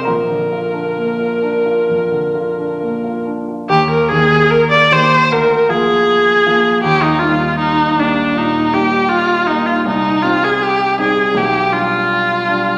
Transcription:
X:1
M:4/4
L:1/16
Q:1/4=78
K:Eb
V:1 name="Viola"
B12- B2 z2 | G B A2 B d c2 B2 A6 | G E F2 E2 D2 E2 G2 F2 E F | E2 F A G2 A2 G2 F6 |]
V:2 name="Grand piano"
[Bb]12- [Bb]2 z2 | z16 | z16 | z16 |]
V:3 name="Grand piano"
B,,, D, F D B, F D F F,, D, F D B, F D F | E,,2 [E,B,G]4 [E,B,G]2 D,,2 [F,B,F]4 [F,B,F]2 | E,,2 [G,B,E]4 [G,B,E]2 B,,2 [G,B,E]4 [G,B,E]2 | C,,2 [G,CE]4 [G,CE]2 =B,,,2 [G,D]4 [G,D]2 |]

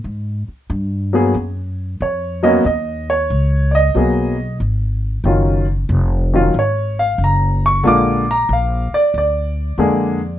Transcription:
X:1
M:4/4
L:1/8
Q:"Swing" 1/4=92
K:Abdor
V:1 name="Grand piano"
z6 d e | e d2 [=de]3 z2 | z4 d f b d' | =d' b f =d d4 |]
V:2 name="Grand piano"
z3 [G,B,CA] z3 [G,B,CD] | z4 [G,B,CA] z3 | [E,G,DF] z2 [E,G,DF] z4 | [=D,A,B,F] z4 z [D,A,B,A] z |]
V:3 name="Upright bass" clef=bass
A,, z =G,,2 _G,,2 F,,2 | E,,2 D,,2 C,,2 A,,,2 | G,,,2 F,,,2 A,,,2 G,,,2 | B,,,2 B,,, z =D,,2 F,,2 |]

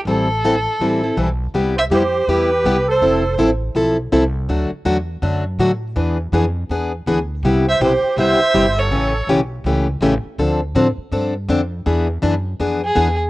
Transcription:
X:1
M:4/4
L:1/16
Q:"Swing" 1/4=163
K:Am
V:1 name="Violin"
A12 z4 | z2 e2 c4 B6 c2- | c4 z12 | z16 |
z16 | z2 e2 c4 e6 ^c2- | ^c4 z12 | z16 |
z8 z2 ^G4 z2 |]
V:2 name="Accordion"
z16 | z2 c2 G4 G6 A2- | A4 z12 | z16 |
z16 | z2 c2 G4 c6 A2- | A4 z12 | z16 |
z16 |]
V:3 name="Steel-string acoustic guitar"
[E,G,CEA]2 z2 [E,G,CEA] z3 [E,G,CEA]2 [CEA]2 [E,G,CEA] z3 | [C,G,B,EG]2 z2 [C,G,B,EG] z3 [C,G,B,EG]2 z2 [C,G,B,EG] z3 | [F,CEA]2 z2 [F,CEA] z3 [F,CEA]2 z2 [F,CEA] z3 | [D,^F,A,D^F]2 z2 [D,F,A,DF] z3 [D,F,A,DF]2 z2 [D,F,A,DF] z3 |
[E,B,D^G]2 z2 [E,B,DG] z3 [E,B,DG]2 z2 [E,B,DG] z3 | [C,G,B,EG]2 z2 [C,G,B,EG] z3 [C,G,B,EG]2 z2 [C,G,B,EG] z3 | [^C,E,A,^CG]2 z2 [C,E,A,CG] z3 [C,E,A,CG]2 z2 [C,E,A,CG] z3 | [D,F,CDA]2 z2 [D,F,CDA] z3 [D,F,CDA]2 z2 [D,F,CDA] z3 |
[E,B,D^G]2 z2 [E,B,DG] z3 [E,B,DG]2 z2 [E,B,DG] z3 |]
V:4 name="Upright bass" clef=bass
A,,,8 A,,,4 B,,,4 | C,,4 F,,4 E,,4 C,,4 | F,,,4 A,,,4 B,,,4 C,,4 | D,,2 z2 E,,4 ^F,,4 A,,4 |
E,,4 F,,4 E,,4 D,,4 | C,,4 B,,,2 z2 C,,2 z2 G,,,4 | A,,,4 B,,,4 ^C,,4 A,,,2 z2 | D,,4 A,,2 z2 G,,4 F,,4 |
E,,4 ^F,,4 =F,,4 E,,4 |]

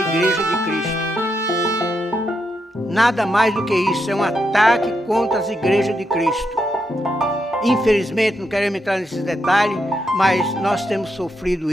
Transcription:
X:1
M:4/4
L:1/8
Q:1/4=188
K:Am
V:1 name="Grand piano"
[E,Ee]2 [G,Gg] [A,Aa]2 [E,Ee]2 [A,Aa]- | [A,Aa] [F,Ff] [A,Aa] [F,Ff]2 [A,Aa] [Fff']2 | z4 g b d' c' | b z [Fcdf] [Gg]2 [Fcdf] [Fcdf] z |
[Gceg] [Acea]2 [Gceg] [Gceg] z [Acea] [Bb]- | [Bb] [Adfa] [Adfa] z [cfac'] [dfad']2 [cfac'] | [cgac'] z6 z | z3 d' c' e a c' |
b a g f e4 |]
V:2 name="Grand piano" clef=bass
z8 | z8 | z [A,,G,C]4- [A,,G,C] [A,,G,C] z | [D,F,C]8 |
z3 [A,,G,C] z4 | z3 [D,F,C]3 z2 | [A,,G,C]8 | z [D,F,C]4 [D,F,C] z2 |
[A,,G,C]8 |]
V:3 name="Horn section"
G B A2 G3 A- | A6 z2 | z8 | z8 |
z8 | z8 | z8 | z8 |
z8 |]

